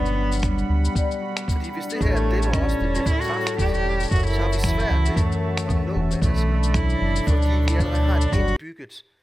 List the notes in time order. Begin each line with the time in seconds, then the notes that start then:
Already playing: G1 F#3 G3 B3 D4 F#4 F#5 B5
0.06 cabasa
0.16 D4
0.32 cabasa
0.34 cabasa
0.36 cabasa
0.41 G3 B3, finger snap, kick, cabasa
0.44 cabasa
0.58 cabasa
0.69 D2
0.85 cabasa
0.95 G3, kick, cabasa
1.11 cabasa
1.21 F#4
1.37 finger snap, cabasa
1.47 B3, kick, cabasa
1.64 cabasa
1.74 D4
1.90 cabasa
1.94 B3
2.00 A1 A2 A3 A4 C#5 A5, kick, cabasa
2.16 cabasa
2.26 C#4
2.42 cabasa
2.53 G3 C#4, finger snap, kick, cabasa
2.69 cabasa
2.80 E1
2.95 cabasa
3.05 A2 E4, kick, cabasa
3.21 F#4, cabasa
3.24 cabasa
3.27 cabasa
3.32 A4
3.37 cabasa
3.40 cabasa
3.44 finger snap, cabasa
3.47 cabasa
3.58 E1 G3 G4, kick, cabasa
3.74 G4, cabasa
3.85 C#4
4.00 cabasa
4.03 cabasa
4.05 cabasa
4.07 cabasa
4.09 F#1 F#2 F#4 E5, kick, cabasa
4.11 F#4, cabasa
4.15 cabasa
4.19 cabasa
4.23 E4, cabasa
4.26 cabasa
4.29 cabasa
4.37 C#4
4.53 cabasa
4.63 E3 E4, finger snap, kick, cabasa
4.79 cabasa
4.90 C#2
5.05 cabasa
5.16 F#2 A3, kick, cabasa
5.32 cabasa
5.42 F#4
5.57 finger snap, cabasa
5.68 E3, kick, cabasa
5.95 E1 C#4
6.11 cabasa
6.21 B1 B2 A3 F#4 A4 D5 B5, kick, cabasa
6.37 cabasa
6.48 D4
6.63 cabasa
6.74 F#3 E4, finger snap, kick, cabasa
6.89 cabasa
7.01 F#1
7.16 cabasa
7.26 D2 B2 D4, kick, cabasa
7.42 cabasa
7.53 F#4
7.68 finger snap, cabasa
7.79 F#3 D4, kick, cabasa
7.95 cabasa
8.06 D4
8.21 cabasa
8.31 G1 G3 F#4 F#5, kick, cabasa
8.48 cabasa